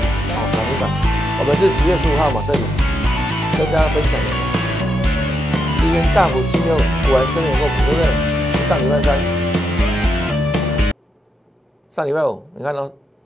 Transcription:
0.03 G1 G2 D3 G3, kick, ride
0.28 D5 G5, ride
0.53 E1 E2 B2 E3 E5 A5, snare, ride
0.78 G1 G2 D3 G5 C6, ride
1.02 A1 A2 E3 A3 A5, kick, ride
1.28 ride
1.53 snare, ride
1.78 C#2 C#3 G#3 C#4, kick, ride
2.03 A1 A2 E3 A3, kick, ride
2.28 G1 G2 D3, ride
2.53 G1 G2 D3, snare, ride
2.78 C#2 C#3 G#3 C#4, kick, ride
3.04 B1 B2 F#3 B3 B5, kick, ride
3.16 A5
3.29 A1 A2 E3 A3 B5, ride
3.43 A5
3.53 G1 G2 D3 G5, snare, ride
3.66 F#5
3.77 G1 G2 D3 G5, kick, ride
3.81 G3
3.92 E5
4.04 B1 B2 F#3 B3 C#5, kick, ride
4.17 B4
4.29 C#5, ride
4.54 A1 A2 E3 A3, snare, ride
4.80 B1 B2 F#3, ride
5.04 D2 D3 A3 D4, kick, ride
5.29 ride
5.53 C6, snare, ride
5.67 B5
5.78 E2 E3 B3 E4 A5, kick, ride
5.93 G5
6.03 D2 D3 A3 D4 E5, kick, ride
6.19 C5
6.28 B1 B2 F#3, ride
6.33 C#5
6.53 B1 B2 F#3, snare, ride
6.78 E2 E3 B3 E4, kick, ride
7.03 D2 D3 A3 D4 C#6, kick, ride
7.19 D6
7.28 C#6, ride
7.41 A5
7.53 B1 B2 F#3 B3 F#5, kick
7.68 A5
7.79 F#5, kick
7.92 snare
8.03 D2 D3 A3 D4 D5, kick, ride
8.29 ride
8.54 C2 C3 G3 C4, snare, ride
8.79 D2 D3 A3, ride
9.04 F2 F3 C4 F4, kick, ride
9.29 ride
9.54 snare, ride
9.79 G#2 G#3 D#4 G#4 E5, kick, ride
9.91 G5
10.03 F2 F3 C4 F4 E5, kick, ride
10.28 D2 D3 A3 D5, ride
10.54 D2 D3 A3, snare, ride
10.79 G#2 G#3 D#4 G#4, kick, ride

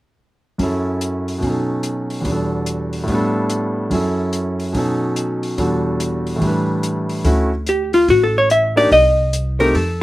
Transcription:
0.58 F#2 F#3 C#4 E4, kick, open hi-hat
0.63 A4
1.01 closed hi-hat
1.28 open hi-hat
1.38 B2 F#3
1.42 C#4, kick, open hi-hat
1.47 D#4 A4
1.83 closed hi-hat
2.10 open hi-hat
2.21 E2 B2, open hi-hat
2.25 G3 D4, kick
2.30 F#4 A4
2.66 closed hi-hat
2.93 open hi-hat
3.04 A2 G3
3.08 B3, kick, open hi-hat
3.12 D4 A4
3.50 closed hi-hat
3.90 F#2 F#3 C#4 E4, kick, open hi-hat
3.95 A4
4.33 closed hi-hat
4.60 open hi-hat
4.73 B2 F#3 C#4 D#4, kick, open hi-hat
4.78 A4
5.16 closed hi-hat
5.43 open hi-hat
5.58 E2 B2 G3 D4 F#4 A4, kick, open hi-hat
6.00 closed hi-hat
6.27 open hi-hat
6.36 A2 E3
6.42 G3 D4, kick, open hi-hat
6.47 B4
6.83 closed hi-hat
7.09 open hi-hat
7.24 D2 A3 C#4 E4 F#4, kick, open hi-hat
7.67 G4, closed hi-hat
7.93 F4, open hi-hat
8.08 A1 F#4, kick, open hi-hat
8.23 A4
8.38 C#5
8.50 E5, closed hi-hat
8.76 A#3 D4 D#4 G4 D5, open hi-hat
8.92 C2 D#5, kick, open hi-hat
9.33 closed hi-hat
9.59 A3 C4 D#4 G4 A#4, open hi-hat
9.74 F2 A4, kick, open hi-hat

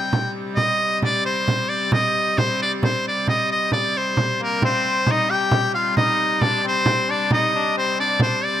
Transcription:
Already playing: C3 G3 G5
0.13 frame drum
0.55 D#5, frame drum
0.79 frame drum
1.02 D5, frame drum
1.25 C5
1.48 frame drum
1.69 D5
1.92 D#5, frame drum
2.16 frame drum
2.38 C5, frame drum
2.62 D5
2.83 C5, frame drum
3.08 D5
3.27 D#5, frame drum
3.51 D#5
3.72 D5, frame drum
3.97 C5
4.17 frame drum
4.40 A#3 A#4, frame drum
4.62 C3 G3 C4 C5, frame drum
4.85 frame drum
5.07 D#4, frame drum
5.11 D#5
5.30 G4 G5
5.51 frame drum
5.74 F4 F5
5.96 D#4 D#5, frame drum
6.19 frame drum
6.41 D4 D5, frame drum
6.64 C4 C5
6.86 frame drum
7.09 D4 D5
7.31 D#4 D#5, frame drum
7.54 D4, frame drum
7.78 C4 C5
8.00 D4 D5
8.20 C5, frame drum
8.44 D5

